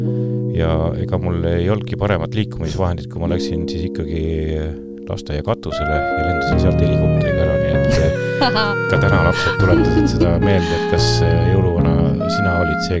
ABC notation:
X:1
M:4/4
L:1/16
Q:"Swing 16ths" 1/4=74
K:Ebm
V:1 name="Alto saxophone"
z16 | z12 f4 | e3 d3 d2 c2 B6 | A2 z A8 z f4 |]
V:2 name="Tine electric piano"
z16 | z12 e [Fd] [DB] A- | A z12 z3 | z16 |]
V:3 name="Tine electric piano"
[C,A,EGc]16 | [A,DFB]12 z4 | [B,,E,G,DG]16 | [F,A,B,DA]8- [F,A,B,DA]2 [F,A,B,DA]6 |]
V:4 name="Analog synth bass" clef=bass
z16 | z16 | E,,4 z2 D,,2 z4 D,,2 z A,,, | B,,,4 z2 B,,,4 D,,2 z4 |]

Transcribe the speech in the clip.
ja ega mul ei olnudki paremat liikumisvahendit, kui ma läksin siis ikkagi lasteaia katusele ja lendasin sealt helikopteriga ära, nii et äh, ka täna lapsed tuletasid seda meelde, et kas äh, jõuluvana, sina olid see,